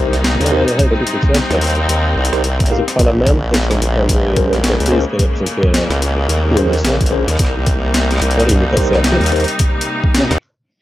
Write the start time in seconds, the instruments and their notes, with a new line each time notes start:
Already playing: wobble bass C2, string section C3 G3 A#3 D#4, tine electric piano D#4 G4 A#4 C5
0.13 cross-stick, closed hi-hat
0.24 snare, closed hi-hat
0.40 wobble bass D#2, closed hi-hat
0.46 closed hi-hat
0.52 tine electric piano D#4 G4 A#4 C5
0.68 closed hi-hat
0.79 string section C4, kick, closed hi-hat
1.07 closed hi-hat
1.23 kick
1.34 snare, closed hi-hat
1.50 wobble bass D#2, cross-stick, closed hi-hat
1.61 closed hi-hat
1.64 closed hi-hat
1.67 closed hi-hat
1.70 closed hi-hat
1.75 closed hi-hat
1.89 wobble bass D#2, closed hi-hat
2.16 wobble bass C2
2.25 closed hi-hat
2.33 wobble bass C2, tine electric piano D#4 G4 A#4 C5, cross-stick, closed hi-hat
2.44 closed hi-hat
2.60 kick, closed hi-hat
2.66 closed hi-hat
2.71 tine electric piano D#4 G4 A#4 F5
2.88 cross-stick, closed hi-hat
2.99 wobble bass A#1, string section C#3 G#3 A#3, kick, closed hi-hat
3.27 kick, closed hi-hat
3.54 snare, closed hi-hat
3.71 cross-stick, closed hi-hat
3.81 wobble bass A#1, closed hi-hat
4.09 kick, closed hi-hat
4.36 wobble bass A#1, tine electric piano C#4 G#4 A#4 C5, kick, closed hi-hat
4.53 cross-stick, closed hi-hat
4.64 snare, closed hi-hat
4.80 wobble bass C#2, closed hi-hat
4.86 closed hi-hat
4.91 tine electric piano C#4 G#4 A#4 C5
5.19 kick, closed hi-hat
5.46 closed hi-hat
5.63 kick
5.74 snare, closed hi-hat
5.90 wobble bass C#2, cross-stick, closed hi-hat
6.02 closed hi-hat
6.29 wobble bass D#2, closed hi-hat
6.57 tine electric piano C#4 G#4 A#4 C5, closed hi-hat
6.73 closed hi-hat
6.84 wobble bass A#1, snare, closed hi-hat
7.01 kick, closed hi-hat
7.06 closed hi-hat
7.12 tine electric piano C#4 G#4 A#4 C5
7.27 wobble bass D#2, cross-stick, closed hi-hat
7.36 wobble bass C2, kick, cross-stick, closed hi-hat
7.40 string section C3 G3 D#4
7.45 cross-stick
7.66 kick, closed hi-hat
7.94 snare, closed hi-hat
8.11 cross-stick, closed hi-hat
8.12 cross-stick
8.16 cross-stick
8.18 cross-stick
8.20 wobble bass C2, cross-stick, closed hi-hat
8.31 closed hi-hat
8.40 closed hi-hat
8.49 kick, closed hi-hat
8.77 wobble bass C2, tine electric piano D#4 G4 A#4 C5, kick, closed hi-hat
8.93 cross-stick
9.04 snare, closed hi-hat
9.20 wobble bass D#2, closed hi-hat
9.24 closed hi-hat
9.26 closed hi-hat
9.29 closed hi-hat
9.32 tine electric piano D#4 G4 A#4 C5, closed hi-hat
9.36 closed hi-hat
9.40 closed hi-hat
9.44 closed hi-hat
9.48 closed hi-hat
9.59 kick, closed hi-hat
9.81 closed hi-hat
10.04 kick
10.15 snare, closed hi-hat
10.31 wobble bass D#2, cross-stick, closed hi-hat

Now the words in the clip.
Ja, det här är ett typexempel. Alltså parlamentet som ändå i en demokrati ska representera undersåtarna har inget att säga till om. Nej.